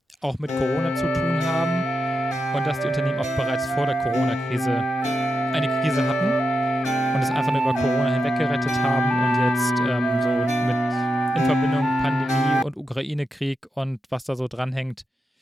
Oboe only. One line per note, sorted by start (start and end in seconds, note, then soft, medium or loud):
0.48 2.33 A4 medium
2.32 3.23 G4 medium
3.23 4.12 G4 medium
4.13 4.59 A4 medium
4.58 5.01 G4 medium
5.02 6.86 A4 medium
6.84 7.48 F4 medium
7.75 10.43 G4 medium
10.46 11.38 D4 medium
11.36 11.82 E4 medium
11.82 12.27 F4 medium
12.28 12.62 G4 medium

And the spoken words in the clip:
auch mit Corona zu tun haben und dass die Unternehmen auch bereits vor der Corona-Krise eine Krise hatten und es einfach nur über Corona hinweg gerettet haben und jetzt ähm, so mit in Verbindung Pandemie und Ukraine-Krieg und was da so dranhängt,